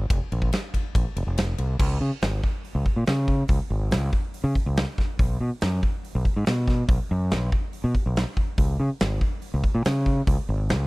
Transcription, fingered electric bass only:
0.10 0.19 F1 medium
0.32 0.49 A#1 loud
0.95 1.04 A#1 medium
1.16 1.25 F1 medium
1.27 1.53 F1 medium
1.59 1.76 C2 medium
1.80 1.97 C#2 medium
2.01 2.10 C#3 medium
2.22 2.40 G#1 medium
2.75 2.84 C#2 medium
2.96 3.05 A#2 medium
3.08 3.42 C#3 medium
3.49 3.58 C#2 medium
3.70 3.93 G#1 medium
3.91 4.09 C#2 medium
4.44 4.53 C#3 medium
4.66 4.84 C#2 loud
5.19 5.37 B1 loud
5.40 5.49 B2 medium
5.63 5.80 F#2 medium
6.15 6.24 B1 medium
6.36 6.45 G#2 medium
6.48 6.82 B2 medium
6.88 6.97 B1 medium
7.11 7.33 F#2 loud
7.32 7.49 B1 medium
7.84 7.93 B2 medium
8.06 8.23 B1 medium
8.58 8.76 C#2 medium
8.80 8.88 C#3 medium
9.01 9.18 G#1 medium
9.54 9.63 C#2 medium
9.75 9.83 A#2 medium
9.86 10.20 C#3 medium
10.27 10.36 C#2 medium
10.49 10.71 G#1 medium
10.70 10.87 C#2 medium

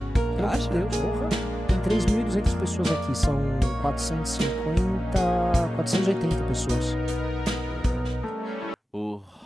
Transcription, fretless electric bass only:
0.00 0.12 G#1 medium
0.15 0.51 A#1 medium
0.54 1.65 A#1 loud
1.69 2.42 A#1 medium
2.46 3.19 F2 medium
3.23 3.62 G#1 medium
3.62 4.73 A#1 loud
4.77 5.50 A#1 medium
5.54 6.27 A#2 medium
6.31 6.67 A#1 medium
6.69 7.81 B1 medium
7.85 8.21 B1 medium

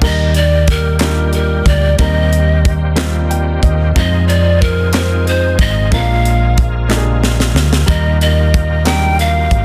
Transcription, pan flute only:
0.04 0.38 D#5 loud
0.36 0.71 D5 loud
0.70 1.00 A#4 medium
1.01 1.31 A#4 medium
1.34 1.69 A#4 medium
1.67 2.00 D5 medium
1.98 2.72 D#5 loud
3.97 4.29 D#5 loud
4.28 4.63 D5 medium
4.62 4.94 A#4 medium
4.95 5.30 A#4 medium
5.28 5.62 C5 medium
5.60 5.94 D#5 loud
5.93 6.66 F5 loud
7.88 8.18 D#5 loud
8.22 8.88 D#5 loud
8.86 9.21 G5 loud
9.20 9.64 F5 loud

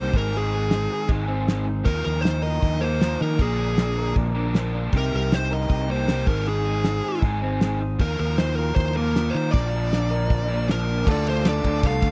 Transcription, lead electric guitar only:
0.00 0.17 C5 medium
0.17 0.35 A#4 medium
0.37 1.08 G#4 medium
1.85 2.03 A#4 medium
2.05 2.21 A#4 medium
2.21 2.43 C5 medium
2.43 2.83 D#5 medium
2.81 3.21 C5 medium
3.22 3.39 A#4 medium
3.42 4.13 G#4 medium
4.97 5.15 A#4 loud
5.16 5.34 A#4 medium
5.34 5.53 C5 medium
5.53 5.91 D#5 loud
5.91 6.30 C5 medium
6.27 6.45 A#4 medium
6.49 7.20 G#4 medium
8.01 8.19 A#4 medium
8.20 8.38 A#4 medium
8.38 8.55 C5 medium
8.55 8.75 A#4 medium
8.75 8.96 C5 medium
8.97 9.36 A#4 medium
9.30 9.51 C5 medium
9.51 10.67 D5 loud
10.71 11.06 A#4 medium
11.11 11.29 D5 loud
11.29 11.45 C5 medium
11.49 11.83 D5 medium
11.87 12.11 F5 loud

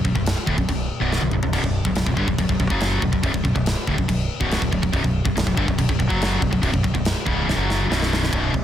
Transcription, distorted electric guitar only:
0.04 0.14 B1 medium
0.04 0.14 F#2 medium
0.15 0.32 B1 medium
0.15 0.33 F#2 medium
0.46 0.57 D2 medium
0.46 0.57 A2 medium
0.58 0.68 B1 medium
0.58 0.68 F#2 medium
0.69 0.86 B1 medium
0.69 0.86 F#2 medium
1.00 1.21 B1 medium
1.00 1.21 F#2 medium
1.00 1.22 B2 loud
1.23 1.32 B1 medium
1.23 1.32 F#2 medium
1.33 1.42 B1 medium
1.33 1.42 F#2 medium
1.43 1.52 B1 medium
1.43 1.52 F#2 medium
1.53 1.63 B1 medium
1.53 1.63 F#2 loud
1.64 1.81 B1 medium
1.64 1.81 F#2 medium
1.86 1.95 B1 medium
1.86 1.95 F#2 medium
1.96 2.06 B1 medium
1.96 2.06 F#2 medium
2.07 2.16 B1 medium
2.07 2.17 F#2 medium
2.17 2.27 G2 loud
2.17 2.27 D3 loud
2.29 2.38 B1 medium
2.29 2.38 F#2 medium
2.39 2.48 B1 medium
2.39 2.48 F#2 medium
2.49 2.59 B1 medium
2.49 2.59 F#2 medium
2.60 2.70 B1 medium
2.60 2.69 F#2 medium
2.70 3.01 F#2 medium
2.70 3.02 C#3 medium
2.70 3.02 F#3 medium
3.02 3.11 B1 medium
3.02 3.11 F#2 medium
3.12 3.22 B1 medium
3.12 3.23 F#2 medium
3.23 3.32 B1 medium
3.23 3.32 F#2 medium
3.33 3.42 B1 medium
3.33 3.43 F#2 medium
3.44 3.54 B1 medium
3.44 3.54 F#2 medium
3.55 3.72 B1 medium
3.55 3.72 F#2 medium
3.87 3.97 D2 medium
3.87 3.97 A2 loud
3.98 4.07 B1 medium
3.98 4.07 F#2 medium
4.08 4.25 B1 medium
4.08 4.25 F#2 medium
4.40 4.61 B1 medium
4.40 4.61 F#2 medium
4.40 4.61 B2 medium
4.62 4.71 B1 medium
4.62 4.71 F#2 medium
4.72 4.81 B1 medium
4.72 4.82 F#2 medium
4.83 4.92 B1 medium
4.83 4.92 F#2 medium
4.93 5.03 B1 medium
4.93 5.03 F#2 loud
5.04 5.21 B1 medium
5.04 5.21 F#2 medium
5.25 5.34 B1 medium
5.25 5.35 F#2 medium
5.36 5.46 B1 medium
5.36 5.46 F#2 medium
5.47 5.56 B1 medium
5.47 5.57 F#2 medium
5.57 5.67 G2 medium
5.57 5.67 D3 loud
5.68 5.77 B1 medium
5.68 5.78 F#2 medium
5.78 5.88 B1 medium
5.78 5.88 F#2 medium
5.89 5.98 B1 medium
5.89 5.98 F#2 medium
5.99 6.09 B1 medium
5.99 6.08 F#2 medium
6.09 6.40 F#2 medium
6.09 6.41 C#3 medium
6.09 6.41 F#3 medium
6.40 6.50 B1 medium
6.40 6.50 F#2 medium
6.51 6.61 B1 medium
6.51 6.61 F#2 medium
6.62 6.71 B1 medium
6.62 6.71 F#2 loud
6.72 6.82 B1 medium
6.72 6.82 F#2 medium
6.83 6.93 B1 medium
6.83 6.93 F#2 medium
6.94 7.11 B1 medium
6.94 7.11 F#2 medium
7.26 7.46 C#2 loud
7.26 7.47 G#2 medium
7.26 7.47 C#3 loud
7.46 7.55 B1 medium
7.46 7.55 F#2 loud
7.56 7.88 F#2 medium
7.56 7.88 C#3 medium
7.56 7.89 F#3 loud
7.89 8.31 B1 medium
7.89 8.32 F#2 loud
7.89 8.32 B2 loud
8.32 8.52 B1 medium
8.32 8.52 F#2 medium
8.32 8.53 B2 medium
8.53 8.63 B1 medium
8.53 8.63 F#2 medium

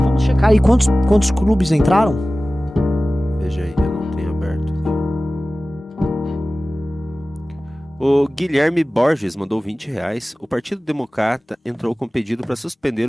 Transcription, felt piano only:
0.00 1.75 C2 medium
0.00 1.75 C3 medium
0.00 0.75 G3 medium
0.00 0.75 C4 medium
0.00 0.76 D#4 medium
0.00 0.76 A#4 medium
0.86 1.67 G3 medium
0.86 1.67 C4 medium
0.86 1.68 D#4 medium
0.86 1.68 A#4 medium
1.79 3.74 D2 medium
1.79 3.74 D3 medium
1.79 2.64 G#3 medium
1.79 2.64 D4 medium
1.79 2.64 F4 medium
1.79 2.64 A#4 medium
2.76 3.65 G#3 medium
2.76 3.65 D4 medium
2.76 3.65 F4 medium
2.76 3.65 A#4 medium
3.77 5.97 D#2 soft
3.77 5.97 D#3 medium
3.77 4.71 G3 medium
3.77 4.72 D#4 medium
3.77 4.72 F4 medium
3.77 4.72 A#4 medium
4.85 5.86 G3 medium
4.85 5.86 D#4 soft
4.85 5.87 F4 soft
4.85 5.87 A#4 medium
5.98 10.68 D#2 soft
5.98 10.64 G3 medium
5.98 10.67 D#4 soft
6.02 10.69 F4 soft
6.02 10.71 A#4 medium

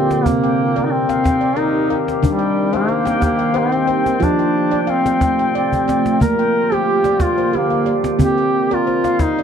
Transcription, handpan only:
0.00 0.21 A#2 medium
0.00 0.26 G4 medium
0.00 0.43 D5 medium
0.00 0.26 F5 medium
0.26 2.20 C3 medium
0.26 0.59 C4 medium
0.44 0.92 G5 medium
0.76 1.09 A#4 medium
0.76 1.24 D5 medium
1.09 1.42 F5 medium
1.24 1.75 G5 medium
1.41 1.90 D5 medium
1.56 1.89 A#4 medium
1.90 2.23 A#4 medium
1.90 2.41 F5 medium
2.23 4.17 D#3 medium
2.23 2.56 D4 medium
2.39 2.88 G5 medium
2.73 2.87 C5 medium
2.73 3.22 F5 medium
2.88 3.39 C5 medium
3.05 3.20 G5 medium
3.21 3.71 G5 medium
3.39 3.88 F5 medium
3.54 3.86 C5 medium
3.72 3.86 G5 medium
3.87 4.21 C5 medium
3.87 4.38 G5 medium
4.20 6.16 F3 medium
4.20 4.54 F4 medium
4.39 4.70 G5 medium
4.71 5.05 D5 medium
4.71 5.05 G5 medium
4.87 5.38 F5 medium
5.06 5.20 G5 medium
5.21 5.38 G5 medium
5.39 5.72 G5 medium
5.55 5.87 D5 medium
5.73 5.87 G5 medium
5.88 6.21 D5 medium
5.88 6.38 G5 medium
6.20 8.16 A#3 medium
6.39 6.88 G5 medium
6.72 7.05 G4 medium
6.72 7.21 C5 medium
7.05 7.38 D5 medium
7.19 7.71 G5 medium
7.38 7.87 C5 medium
7.53 7.85 G4 medium
7.70 8.20 F5 medium
7.86 8.20 G4 medium
7.86 8.38 D5 medium
8.19 8.53 C4 medium
8.38 8.87 G5 medium
8.71 9.05 A#4 medium
8.71 9.20 D5 medium
8.87 9.38 C5 medium
9.05 9.38 F5 medium
9.39 9.43 D5 medium

